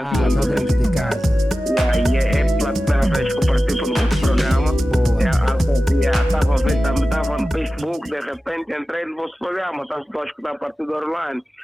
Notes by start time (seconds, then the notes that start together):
0.11 G#3 D#4, kick, low conga, shaker
0.15 E4 F#4 G#4 B4
0.30 shaker
0.42 B4, high conga, shaker
0.57 cross-stick, high conga, shaker
0.69 kick, shaker
0.84 mid tom, high conga, shaker
0.96 C#5, high conga, shaker
1.11 cross-stick, shaker
1.24 kick, low conga, shaker
1.39 shaker
1.51 D#5, cross-stick, high conga, shaker
1.66 shaker
1.78 kick, clap, shaker
1.93 high conga, shaker
2.05 E5, kick, cross-stick, high conga, shaker
2.21 shaker
2.30 G#3 D#4, kick, low conga, shaker
2.34 E4 F#4 B4
2.48 shaker
2.60 C#5, high conga, shaker
2.75 high conga, shaker
2.87 kick, shaker
3.02 mid tom, high conga, shaker
3.15 B4, cross-stick, high conga, shaker
3.30 shaker
3.42 kick, low conga, shaker
3.57 shaker
3.69 high conga, shaker
3.85 shaker
3.97 kick, clap, shaker
4.11 cross-stick, snare, high conga, shaker
4.22 G#3 D#4 E4 F#4 C#5, kick, high conga, shaker
4.39 snare, shaker
4.48 C2 C4 D4 E4, kick, low conga, shaker
4.52 G4 B4
4.66 shaker
4.78 B4, high conga, shaker
4.93 B1, cross-stick, high conga, shaker
5.05 kick, shaker
5.20 mid tom, high conga, shaker
5.33 B1, high conga, shaker
5.43 C5
5.48 cross-stick, shaker
5.55 C5
5.60 B4, kick, low conga, shaker
5.75 shaker
5.87 C2, cross-stick, high conga, shaker
6.02 shaker
6.14 kick, clap, shaker
6.30 high conga, shaker
6.41 B1 C5, kick, cross-stick, high conga, shaker
6.57 shaker
6.66 A1 A3 C#4 E4, low conga, shaker
6.70 G#4 B4 E5
6.84 shaker
6.97 A1, high conga, shaker
7.12 high conga, shaker
7.24 shaker
7.38 mid tom, high conga, shaker
7.51 A1, cross-stick, high conga, shaker
7.66 shaker
7.78 low conga, shaker
7.94 shaker
8.05 high conga, shaker
8.21 shaker
8.33 B1 G#5, shaker
8.48 F#5, cross-stick, snare, high conga, shaker
8.60 A1, cross-stick, high conga, shaker
8.75 A1, snare, shaker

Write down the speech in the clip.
Ah, Não está tô dentro de casa. Yeah, e é, é pela primeira vez que eu participo no vosso programa. Boa, É, boa. Estava a ver, estava no Facebook, de repente entrei no vosso programa, estava a escutar a partir do Orlando.